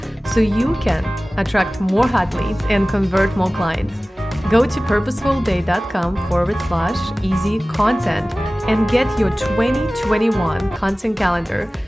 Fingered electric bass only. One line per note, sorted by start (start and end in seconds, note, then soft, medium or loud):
0.25 0.57 G#1 medium
0.67 0.75 A#1 medium
0.79 0.98 C2 medium
1.05 1.25 G#1 medium
1.31 1.51 G#1 medium
1.98 2.06 A#1 medium
2.09 2.20 F#1 medium
2.24 2.33 G1 medium
2.35 2.76 G#1 medium
2.76 2.85 A#1 medium
2.88 3.08 C2 medium
3.14 3.34 G#1 medium
3.40 3.60 G#2 loud
3.81 3.92 G2 medium
3.92 4.03 G#2 loud
4.18 4.29 G#1 medium
4.33 4.42 D2 medium
4.44 4.86 D#2 medium
4.86 4.94 F2 medium
4.98 5.17 G#2 medium
5.24 5.44 D#2 medium
5.50 5.70 D#2 medium
6.17 6.25 F2 medium
6.28 6.39 C#2 medium
6.43 6.51 D2 medium
6.54 6.85 D#2 medium
6.95 7.03 F2 medium
7.07 7.26 G#2 medium
7.32 7.52 D#2 medium
7.58 7.78 D#3 loud
7.99 8.08 A#2 medium
8.10 8.21 D#3 loud
8.37 8.48 D#2 medium
8.51 8.60 G1 medium
8.63 8.94 G#1 medium
9.04 9.12 A#1 medium
9.15 9.35 C2 medium
9.41 9.61 G#1 medium
9.67 9.87 G#1 loud
10.34 10.43 A#1 medium
10.46 10.57 F#1 medium
10.60 10.68 G1 medium
10.71 10.76 G#1 medium